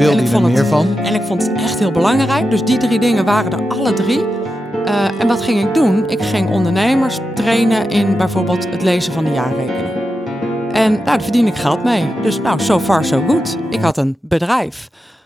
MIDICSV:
0, 0, Header, 1, 2, 480
1, 0, Start_track
1, 0, Tempo, 580833
1, 1277, Time_signature, 4, 2, 24, 8
1, 11496, End_track
2, 0, Start_track
2, 0, Title_t, "Nylon-string guitar"
2, 0, Program_c, 0, 24
2, 0, Note_on_c, 0, 53, 64
2, 0, Note_on_c, 0, 56, 60
2, 0, Note_on_c, 0, 61, 62
2, 0, Note_on_c, 0, 65, 64
2, 295, Note_off_c, 0, 53, 0
2, 321, Note_on_c, 0, 46, 68
2, 402, Note_off_c, 0, 56, 0
2, 403, Note_off_c, 0, 61, 0
2, 404, Note_off_c, 0, 65, 0
2, 447, Note_on_c, 0, 56, 65
2, 452, Note_on_c, 0, 61, 66
2, 456, Note_on_c, 0, 65, 73
2, 764, Note_off_c, 0, 56, 0
2, 765, Note_off_c, 0, 61, 0
2, 768, Note_off_c, 0, 65, 0
2, 775, Note_off_c, 0, 46, 0
2, 802, Note_on_c, 0, 53, 75
2, 805, Note_on_c, 0, 56, 58
2, 807, Note_on_c, 0, 61, 53
2, 813, Note_on_c, 0, 65, 65
2, 1122, Note_off_c, 0, 56, 0
2, 1124, Note_off_c, 0, 61, 0
2, 1126, Note_off_c, 0, 65, 0
2, 1140, Note_on_c, 0, 57, 63
2, 1145, Note_on_c, 0, 60, 67
2, 1149, Note_on_c, 0, 66, 71
2, 1256, Note_off_c, 0, 53, 0
2, 1284, Note_on_c, 0, 50, 72
2, 1470, Note_off_c, 0, 57, 0
2, 1473, Note_off_c, 0, 60, 0
2, 1473, Note_off_c, 0, 66, 0
2, 1617, Note_on_c, 0, 57, 60
2, 1621, Note_on_c, 0, 60, 55
2, 1625, Note_on_c, 0, 66, 63
2, 1737, Note_off_c, 0, 50, 0
2, 1757, Note_on_c, 0, 45, 71
2, 1949, Note_off_c, 0, 57, 0
2, 1952, Note_off_c, 0, 60, 0
2, 1952, Note_off_c, 0, 66, 0
2, 1986, Note_on_c, 0, 57, 65
2, 1991, Note_on_c, 0, 60, 58
2, 1996, Note_on_c, 0, 66, 61
2, 2194, Note_off_c, 0, 57, 0
2, 2196, Note_off_c, 0, 60, 0
2, 2198, Note_off_c, 0, 66, 0
2, 2214, Note_off_c, 0, 45, 0
2, 2235, Note_on_c, 0, 50, 65
2, 2239, Note_on_c, 0, 57, 51
2, 2242, Note_on_c, 0, 60, 56
2, 2246, Note_on_c, 0, 66, 63
2, 2560, Note_off_c, 0, 57, 0
2, 2562, Note_off_c, 0, 60, 0
2, 2564, Note_off_c, 0, 66, 0
2, 2577, Note_on_c, 0, 57, 65
2, 2581, Note_on_c, 0, 60, 66
2, 2584, Note_on_c, 0, 66, 73
2, 2693, Note_off_c, 0, 50, 0
2, 2715, Note_on_c, 0, 45, 69
2, 2910, Note_off_c, 0, 57, 0
2, 2911, Note_off_c, 0, 60, 0
2, 2913, Note_off_c, 0, 66, 0
2, 2944, Note_on_c, 0, 57, 56
2, 2951, Note_on_c, 0, 60, 56
2, 2955, Note_on_c, 0, 66, 61
2, 3154, Note_off_c, 0, 57, 0
2, 3156, Note_off_c, 0, 60, 0
2, 3158, Note_off_c, 0, 66, 0
2, 3173, Note_off_c, 0, 45, 0
2, 3196, Note_on_c, 0, 55, 73
2, 3200, Note_on_c, 0, 65, 60
2, 3202, Note_on_c, 0, 58, 53
2, 3204, Note_on_c, 0, 69, 69
2, 3401, Note_off_c, 0, 58, 0
2, 3401, Note_off_c, 0, 65, 0
2, 3402, Note_off_c, 0, 69, 0
2, 3429, Note_on_c, 0, 58, 51
2, 3433, Note_on_c, 0, 65, 51
2, 3437, Note_on_c, 0, 69, 60
2, 3654, Note_off_c, 0, 55, 0
2, 3679, Note_on_c, 0, 50, 67
2, 3876, Note_off_c, 0, 58, 0
2, 3877, Note_off_c, 0, 65, 0
2, 3880, Note_off_c, 0, 69, 0
2, 3908, Note_on_c, 0, 58, 58
2, 3914, Note_on_c, 0, 65, 59
2, 3917, Note_on_c, 0, 69, 61
2, 4136, Note_off_c, 0, 50, 0
2, 4139, Note_off_c, 0, 58, 0
2, 4142, Note_off_c, 0, 65, 0
2, 4144, Note_off_c, 0, 69, 0
2, 4159, Note_on_c, 0, 55, 65
2, 4288, Note_on_c, 0, 58, 63
2, 4294, Note_on_c, 0, 65, 68
2, 4297, Note_on_c, 0, 69, 67
2, 4606, Note_off_c, 0, 58, 0
2, 4608, Note_off_c, 0, 65, 0
2, 4610, Note_off_c, 0, 69, 0
2, 4616, Note_off_c, 0, 55, 0
2, 4643, Note_on_c, 0, 50, 69
2, 4647, Note_on_c, 0, 58, 56
2, 4650, Note_on_c, 0, 69, 63
2, 4652, Note_on_c, 0, 65, 54
2, 4952, Note_off_c, 0, 58, 0
2, 4953, Note_off_c, 0, 65, 0
2, 4955, Note_off_c, 0, 69, 0
2, 5099, Note_off_c, 0, 50, 0
2, 5119, Note_on_c, 0, 44, 75
2, 5123, Note_on_c, 0, 54, 62
2, 5124, Note_on_c, 0, 59, 57
2, 5128, Note_on_c, 0, 63, 61
2, 5323, Note_off_c, 0, 54, 0
2, 5324, Note_off_c, 0, 59, 0
2, 5325, Note_off_c, 0, 63, 0
2, 5351, Note_on_c, 0, 54, 61
2, 5354, Note_on_c, 0, 59, 52
2, 5359, Note_on_c, 0, 63, 61
2, 5576, Note_off_c, 0, 44, 0
2, 5581, Note_off_c, 0, 54, 0
2, 5583, Note_off_c, 0, 59, 0
2, 5584, Note_off_c, 0, 63, 0
2, 5602, Note_on_c, 0, 51, 68
2, 5731, Note_on_c, 0, 54, 67
2, 5735, Note_on_c, 0, 59, 67
2, 5738, Note_on_c, 0, 63, 75
2, 6057, Note_off_c, 0, 51, 0
2, 6067, Note_off_c, 0, 54, 0
2, 6068, Note_off_c, 0, 59, 0
2, 6070, Note_off_c, 0, 63, 0
2, 6082, Note_on_c, 0, 49, 70
2, 6085, Note_on_c, 0, 56, 50
2, 6090, Note_on_c, 0, 59, 64
2, 6090, Note_on_c, 0, 65, 64
2, 6154, Note_off_c, 0, 56, 0
2, 6155, Note_off_c, 0, 59, 0
2, 6158, Note_off_c, 0, 65, 0
2, 6210, Note_on_c, 0, 56, 64
2, 6215, Note_on_c, 0, 59, 66
2, 6220, Note_on_c, 0, 65, 70
2, 6528, Note_off_c, 0, 56, 0
2, 6528, Note_off_c, 0, 59, 0
2, 6532, Note_off_c, 0, 65, 0
2, 6538, Note_off_c, 0, 49, 0
2, 6566, Note_on_c, 0, 44, 70
2, 6566, Note_on_c, 0, 56, 55
2, 6571, Note_on_c, 0, 59, 58
2, 6573, Note_on_c, 0, 65, 64
2, 6788, Note_off_c, 0, 56, 0
2, 6790, Note_off_c, 0, 59, 0
2, 6792, Note_off_c, 0, 65, 0
2, 6902, Note_on_c, 0, 58, 64
2, 6905, Note_on_c, 0, 61, 60
2, 6909, Note_on_c, 0, 65, 72
2, 7020, Note_off_c, 0, 44, 0
2, 7042, Note_on_c, 0, 54, 74
2, 7233, Note_off_c, 0, 58, 0
2, 7235, Note_off_c, 0, 61, 0
2, 7236, Note_off_c, 0, 65, 0
2, 7270, Note_on_c, 0, 58, 49
2, 7274, Note_on_c, 0, 61, 50
2, 7275, Note_on_c, 0, 65, 56
2, 7497, Note_off_c, 0, 54, 0
2, 7522, Note_on_c, 0, 49, 66
2, 7597, Note_off_c, 0, 58, 0
2, 7598, Note_off_c, 0, 61, 0
2, 7599, Note_off_c, 0, 65, 0
2, 7642, Note_on_c, 0, 58, 70
2, 7646, Note_on_c, 0, 61, 63
2, 7652, Note_on_c, 0, 65, 74
2, 7843, Note_off_c, 0, 58, 0
2, 7845, Note_off_c, 0, 61, 0
2, 7847, Note_off_c, 0, 65, 0
2, 7854, Note_on_c, 0, 58, 64
2, 7859, Note_on_c, 0, 61, 62
2, 7859, Note_on_c, 0, 65, 68
2, 7949, Note_off_c, 0, 58, 0
2, 7950, Note_off_c, 0, 61, 0
2, 7951, Note_off_c, 0, 65, 0
2, 7977, Note_off_c, 0, 49, 0
2, 7999, Note_on_c, 0, 54, 69
2, 8002, Note_on_c, 0, 58, 58
2, 8003, Note_on_c, 0, 61, 53
2, 8007, Note_on_c, 0, 65, 58
2, 8141, Note_off_c, 0, 58, 0
2, 8143, Note_off_c, 0, 61, 0
2, 8145, Note_off_c, 0, 65, 0
2, 8227, Note_on_c, 0, 58, 62
2, 8231, Note_on_c, 0, 61, 57
2, 8238, Note_on_c, 0, 65, 57
2, 8456, Note_off_c, 0, 54, 0
2, 8482, Note_on_c, 0, 49, 73
2, 8555, Note_off_c, 0, 58, 0
2, 8558, Note_off_c, 0, 61, 0
2, 8559, Note_off_c, 0, 65, 0
2, 8607, Note_on_c, 0, 58, 61
2, 8611, Note_on_c, 0, 61, 61
2, 8612, Note_on_c, 0, 65, 71
2, 8926, Note_off_c, 0, 58, 0
2, 8926, Note_off_c, 0, 61, 0
2, 8928, Note_off_c, 0, 65, 0
2, 8937, Note_off_c, 0, 49, 0
2, 8962, Note_on_c, 0, 43, 74
2, 8965, Note_on_c, 0, 53, 54
2, 8969, Note_on_c, 0, 58, 58
2, 8969, Note_on_c, 0, 62, 66
2, 9163, Note_off_c, 0, 53, 0
2, 9164, Note_off_c, 0, 58, 0
2, 9166, Note_off_c, 0, 62, 0
2, 9189, Note_on_c, 0, 53, 53
2, 9193, Note_on_c, 0, 58, 55
2, 9196, Note_on_c, 0, 62, 56
2, 9417, Note_off_c, 0, 43, 0
2, 9441, Note_on_c, 0, 50, 62
2, 9516, Note_off_c, 0, 53, 0
2, 9518, Note_off_c, 0, 58, 0
2, 9519, Note_off_c, 0, 62, 0
2, 9572, Note_on_c, 0, 53, 61
2, 9576, Note_on_c, 0, 58, 65
2, 9578, Note_on_c, 0, 62, 76
2, 9896, Note_off_c, 0, 50, 0
2, 9907, Note_off_c, 0, 53, 0
2, 9907, Note_off_c, 0, 58, 0
2, 9909, Note_off_c, 0, 62, 0
2, 9918, Note_on_c, 0, 48, 73
2, 9923, Note_on_c, 0, 55, 58
2, 9924, Note_on_c, 0, 58, 57
2, 9929, Note_on_c, 0, 64, 67
2, 10001, Note_off_c, 0, 55, 0
2, 10004, Note_off_c, 0, 58, 0
2, 10005, Note_off_c, 0, 64, 0
2, 10051, Note_on_c, 0, 55, 67
2, 10054, Note_on_c, 0, 58, 55
2, 10058, Note_on_c, 0, 64, 74
2, 10366, Note_off_c, 0, 55, 0
2, 10368, Note_off_c, 0, 58, 0
2, 10370, Note_off_c, 0, 64, 0
2, 10375, Note_off_c, 0, 48, 0
2, 10403, Note_on_c, 0, 43, 73
2, 10404, Note_on_c, 0, 55, 55
2, 10407, Note_on_c, 0, 58, 66
2, 10412, Note_on_c, 0, 64, 62
2, 10722, Note_off_c, 0, 55, 0
2, 10725, Note_off_c, 0, 58, 0
2, 10726, Note_off_c, 0, 64, 0
2, 10739, Note_on_c, 0, 53, 62
2, 10743, Note_on_c, 0, 60, 69
2, 10745, Note_on_c, 0, 64, 66
2, 10857, Note_off_c, 0, 43, 0
2, 10882, Note_on_c, 0, 50, 75
2, 10995, Note_off_c, 0, 53, 0
2, 10998, Note_off_c, 0, 60, 0
2, 11001, Note_off_c, 0, 64, 0
2, 11004, Note_on_c, 0, 53, 69
2, 11010, Note_on_c, 0, 60, 56
2, 11011, Note_on_c, 0, 64, 62
2, 11084, Note_off_c, 0, 53, 0
2, 11085, Note_off_c, 0, 60, 0
2, 11086, Note_off_c, 0, 64, 0
2, 11109, Note_on_c, 0, 53, 50
2, 11116, Note_on_c, 0, 60, 49
2, 11117, Note_on_c, 0, 64, 51
2, 11336, Note_off_c, 0, 50, 0
2, 11360, Note_on_c, 0, 45, 64
2, 11496, Note_off_c, 0, 45, 0
2, 11496, Note_off_c, 0, 53, 0
2, 11496, Note_off_c, 0, 60, 0
2, 11496, Note_off_c, 0, 64, 0
2, 11496, End_track
0, 0, End_of_file